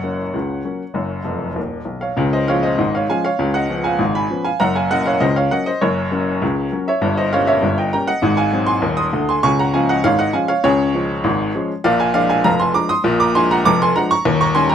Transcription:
Already playing: F#1 F#2 C#5 F#5
0.03 F#3 A#3 C#4
0.33 C#2 C#3
0.65 F#3 A#3 C#4
0.94 F#1 F#2
1.24 F1 F2
1.56 D#1 D#2
1.85 B1
2.01 C#5 F5
2.17 C#2 C#3
2.33 C5 D#5
2.48 F3 G#3 C#4 C#5 F5
2.63 C5 D#5
2.78 G#1 G#2
2.95 C#5 F5
3.09 F3 G#3 C#4 F5 G#5
3.25 C#5 F5
3.39 C#2 C#3
3.54 D#5 F#5
3.69 F3 B3 C#4
3.84 F5 G#5
3.99 G#1 G#2
4.15 G#5 B5
4.30 F3 B3 C#4
4.45 F5 G#5
4.60 F#1 F#2 F#5 A#5
4.76 F5 G#5
4.91 F#3 A#3 C#4 D#5 F#5
5.06 C#5 F5
5.20 C#2 C#3 C5 D#5
5.36 C#5 F5
5.51 F#3 A#3 C#4 D#5 F#5
5.66 C5 D#5
5.81 F#1 F#2 A#4 C#5
6.12 F#3 A#3 C#4
6.42 C#2 C#3
6.72 F#3 A#3 C#4
6.88 C#5 E5
7.02 G1 G2
7.17 C5 D#5
7.33 G3 A#3 C#4 C#5 F5
7.47 C#5 E5
7.62 G1 G2
7.78 D#5 G5
7.93 G3 A#3 C#4 G5 A#5
8.08 D#5 F#5
8.22 G#1 G#2
8.37 F5 G#5
8.52 F#3 G#3 C4
8.67 G#5 C6
8.82 D#1 D#2
8.97 C6 D#6
9.13 D2 D3
9.29 G#5 C6
9.43 C#2 C#3 G#5 C#6
9.59 F#5 A#5
9.74 F3 G#3 C#4 F5 G#5
9.89 D#5 F#5
10.04 G#1 G#2 C#5 F5
10.19 D#5 F#5
10.33 F3 G#3 C#4 F5 G#5
10.48 C#5 F5
10.64 C#2 C#3 G#4 C#5
10.94 F3 G#3 C#4
11.24 G#1 G#2
11.55 F3 G#3 C#4
11.84 A#1 A#2 D5 F5
12.00 F5 G#5
12.14 F3 G#3 D4 D5 F5
12.30 F5 G#5
12.44 F1 F2 F5 A#5
12.60 G#5 C6
12.74 F3 G#3 D4 A#5 D6
12.89 C6 D#6
13.04 A#1 A#2
13.20 A#5 D6
13.35 F3 G#3 D4 G#5 C6
13.51 F#5 A#5
13.65 F1 F2 A#5 D6
13.82 G#5 C6
13.96 F3 G#3 D4 F#5 A#5
14.11 A#5 C#6
14.25 D#1 D#2
14.41 A#5 C#6
14.55 D#3 G3 C#4 G#5 C6
14.69 G5 A#5

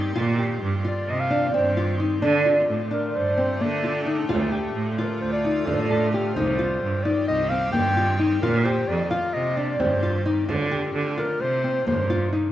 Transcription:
Already playing: D#3 C4 D#4 G4
0.15 A#2 D3 A#3 F4
0.38 G4
0.62 G2
0.84 F4 D5
1.08 C3 D#3 C4 G4 D#5
1.20 F5
1.30 D4
1.54 G2 C4 C5
1.77 F4
2.00 D#4
2.21 D3 A3 D4 F4
2.45 F4
2.69 A2
2.91 D4 A#4
3.14 G2 A#2 G4 C5
3.37 C4
3.60 D3 A#3 D5
3.84 F4
4.06 D#4
4.28 D2 D3 F4, frame drum
4.52 G4
4.75 A2
4.98 F4 A#4, frame drum
5.21 D2 C5, frame drum
5.33 D5
5.45 D#4
5.66 A2 D4 A4, frame drum
5.90 A4, frame drum
6.14 G4
6.35 C2 D#3 C4 D#4 G4 C5, frame drum
6.59 F4
6.83 G2
7.04 D#4 D5, frame drum
7.28 C2 D#5, frame drum
7.49 C4 F5
7.72 G2 A#3 G5, frame drum
7.96 F4, frame drum
8.19 D#4
8.42 A#2 D3 A#3 F4 A#4, frame drum
8.64 G4 C5
8.88 F2 D5
9.10 F4 F5, frame drum
9.33 C3 D#3 C4 G4 D#5, frame drum
9.57 D4 D5
9.79 G2 C4 C5, frame drum
10.02 F4, frame drum
10.25 D#4
10.48 D3 A3 F4, frame drum
10.71 G4
10.95 D3
11.18 F4 A#4, frame drum
11.39 C3 A#3 D#4 C5
11.64 C4, frame drum
11.87 G2 A#3 C5, frame drum
12.10 F4, frame drum
12.33 D#4

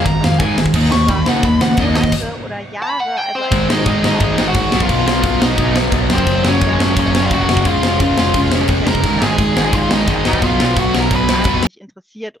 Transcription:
0.05 G#1 G#2 D#3 A#5, kick, ride
0.24 F2 G#2 D#3 F5, snare
0.39 G#1 G#2 D#3 G#3 G#5, kick, ride
0.58 G#1 G#2 D#3, snare
0.66 kick
0.74 D#2 D#3 A#3 D#4, kick, crash
0.91 D#2 D#3 A#3 C#6, snare
1.08 D#2 D#3 A#3 B5, kick, ride
1.26 C#3 D#3 A#3 D#4 F#5, snare
1.43 D#2 D#3 A#3 B5, kick, ride
1.60 C#3 D#3 A#3 F#5, snare
1.77 D#2 D#3 A#3 D#4 D#5, kick, ride
1.95 D#2 D#3 A#3 D#5, snare
2.04 kick
2.12 kick, crash
2.83 B5
3.00 F#5
3.17 G5
3.35 C4 C5
3.52 G#1 G#2 D#3 G#3, kick, crash
3.69 G#1 G#2 D#3 G#3 D#4 D#5, snare
3.86 G#1 G#2 D#3 G#3, kick, crash
4.04 G#1 G#2 D#3 G#3 D#4 D#5, snare
4.20 G#1 G#2 D#3 G#3, kick, crash
4.38 G#2 D#3 G#3, snare
4.48 F#4 F#5
4.55 G#1 G#2 D#3 G#3, kick, crash
4.72 B1 B2 F#3 B3, snare
4.80 F4 F5, kick
4.89 B1 B2 F#3 B3, kick, crash
5.07 B1 B2 F#3 B3 F4 F5, snare
5.23 B1 B2 F#3 B3, kick, crash
5.42 B1 B2 F#3 B3 D#4 D#5, snare
5.57 B1 B2 F#3 B3, kick, crash
5.75 B2 F#3 B3, snare
5.92 B1 B2 F#3 B3, kick, crash
6.10 F#1 F#2 C#3 F#3 C4, snare
6.15 C5, kick
6.27 F#1 F#2 C#3 F#3, kick, crash
6.44 F#1 F#2 C#3 F#3 C#4, snare
6.49 C#5
6.61 F#1 F#2 C#3 F#3, kick, crash
6.80 F#1 F#2 C#3 F#3, snare
6.97 F#1 F#2 C#3 F#3 C#4 C#5, kick, crash
7.14 F#2 C#3 F#3, snare
7.25 F4 F5
7.31 F#1 F#2 C#3 F#3 F#4 F#5, kick, crash
7.48 F#1 F#2 C#3 F#3, snare
7.57 kick
7.64 F1 C#3 G#3 C#4 F4 F5, kick, crash
7.83 F1 C#3 G#3 C#4, snare
8.00 F1 C#3 G#3 C#4 F4 F5, kick, crash
8.18 F1 C#3 G#3 C#4, snare
8.34 F1 C#3 G#3 C#4, kick, crash
8.52 C#3 G#3 C#4, snare
8.68 F1 C#3 G#3 C#4, kick, crash
8.86 F1 C#3 G#3 C#4 A#4 A#5, snare
8.95 kick
9.04 G#1 G#2 D#3 G#3, kick, crash
9.22 G#1 G#2 D#3 G#3 G#4 G#5, snare
9.38 G#1 G#2 D#3 G#3, kick, crash
9.56 G#1 G#2 D#3 G#3, snare
9.73 G#1 G#2 D#3 G#3 F4 F5, kick, crash
9.91 G#2 D#3 G#3 D#4 D#5, snare
10.08 G#1 G#2 D#3 G#3 D#4 D#5, kick, crash
10.25 B1 B2 F#3 B3, snare
10.33 kick
10.42 B1 B2 F#3 B3 F4, kick, crash
10.46 F5
10.60 B1 B2 F#3 B3, snare
10.76 B1 B2 F#3 B3 F#4, kick, crash
10.80 F#5
10.94 B1 B2 F#3 B3, snare
10.98 A#4 A#5
11.11 B1 B2 F#3 B3 B4, kick, crash
11.16 B5
11.29 B2 F#3 B3, snare
11.44 F1 B2 F#3 B3, kick, crash
11.63 F#2 C#3 F#3, snare

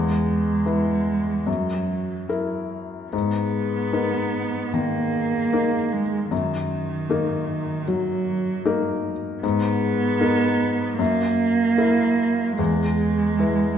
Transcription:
Already playing: E2 G#3
0.66 E4 B4
1.47 F#2 F#3
2.29 E4 A#4
3.12 G#2 B3
3.93 B3 D#4 A#4
4.74 D#3 A#3
5.53 A#3 D#4 A#4
5.92 G#3
6.31 F#2 D#3
7.09 A#3 D#4 A#4
7.88 F#3
8.65 A#3 D#4 A#4
9.43 G#2 B3
10.21 D#4 A#4
10.98 F#2 A#3
11.78 E4 A#4
12.58 E2 G#3
13.39 E4 B4

